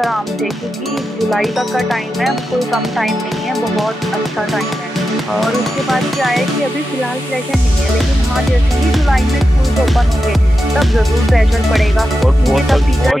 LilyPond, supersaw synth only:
\new Staff \with { instrumentName = "Supersaw synth" } { \time 4/4 \key d \major \tempo 4 = 128 <a d' fis' d'' fis''>8. <a d' fis' d'' e''>4 <a d' fis' d'' e''>8. <a d' fis' d'' fis''>8. <a d' fis' d'' a''>8. | <a d' fis' d''>8. <a d' fis' d'' e''>4 <a d' fis' d'' e''>8. <a d' fis' d'' fis''>8. <a d' fis' d'' a''>8. | <a d' fis' fis''>8. <a d' fis' d'' e''>4 <a d' fis' d'' e''>16 <a d' fis' fis''>8. <a d' fis' d'' e''>4 <a d' fis' d'' e''>16 | <a d' fis' d'' fis''>8. <a d' fis' d'' e''>16 <a d' fis' fis''>8. <a d' fis' d'' e''>16 r2 |
<a d' fis' d'' fis''>8. <a d' fis' d'' e''>4 <a d' fis' d'' e''>8. <a d' fis' d'' fis''>8. <a d' fis' d'' a''>8. | <a d' fis' d''>8. <a d' fis' d'' e''>4 <a d' fis' d'' e''>8. <a d' fis' d'' fis''>8. <a d' fis' d'' a''>8. | <a d' fis' d'' fis''>8. <a d' fis' d'' e''>4 <a d' fis' d'' e''>8. <a d' fis' d'' fis''>8. <a d' fis' d'' a''>8. | }